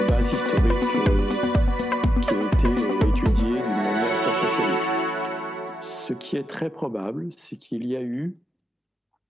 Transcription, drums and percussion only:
0.09 kick, shaker
0.21 high conga
0.33 open hi-hat, shaker
0.46 open hi-hat, shaker
0.57 kick, shaker
0.70 high conga
0.81 open hi-hat, shaker
0.94 shaker
1.06 kick, high conga, shaker
1.31 open hi-hat, shaker
1.43 high conga, shaker
1.55 kick, shaker
1.79 open hi-hat, high conga, shaker
1.92 shaker
2.04 kick, shaker
2.17 high conga
2.28 open hi-hat, shaker
2.41 shaker
2.52 kick, shaker
2.65 open hi-hat, high conga
2.77 open hi-hat, shaker
2.90 shaker
3.01 kick, high conga, shaker
3.26 kick, shaker
3.38 high conga, shaker

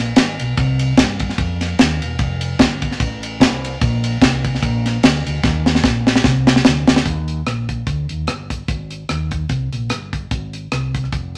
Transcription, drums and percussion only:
0.16 snare, ride
0.39 ride
0.57 kick, ride
0.79 ride
0.97 kick, snare, ride
1.19 kick, ride
1.30 snare
1.38 kick, ride
1.61 snare, ride
1.79 snare, ride
2.02 ride
2.19 kick, ride
2.41 ride
2.59 kick, snare, ride
2.82 kick, ride
2.91 snare
3.00 kick, ride
3.23 ride
3.41 snare, ride
3.65 ride
3.81 kick, ride
4.04 ride
4.22 kick, snare, ride
4.44 kick, ride
4.55 snare
4.63 kick, ride
4.86 snare, ride
5.03 snare, ride
5.26 ride
5.43 kick, snare
5.66 snare
5.75 snare
5.84 kick, snare
6.07 snare
6.16 snare
6.24 kick, snare
6.47 snare
6.56 snare
6.65 snare
6.87 snare
6.96 snare
7.06 kick, closed hi-hat
7.28 closed hi-hat
7.46 cross-stick, closed hi-hat
7.69 kick, closed hi-hat
7.87 kick, closed hi-hat
8.09 closed hi-hat
8.27 cross-stick, closed hi-hat
8.50 kick, closed hi-hat
8.68 kick, closed hi-hat
8.91 closed hi-hat
9.09 cross-stick, closed hi-hat
9.31 kick, closed hi-hat
9.49 kick, closed hi-hat
9.73 cross-stick, closed hi-hat
9.90 cross-stick, closed hi-hat
10.13 kick, closed hi-hat
10.31 kick, closed hi-hat
10.53 closed hi-hat
10.72 cross-stick, closed hi-hat
10.95 kick, closed hi-hat
11.04 cross-stick
11.12 kick, closed hi-hat

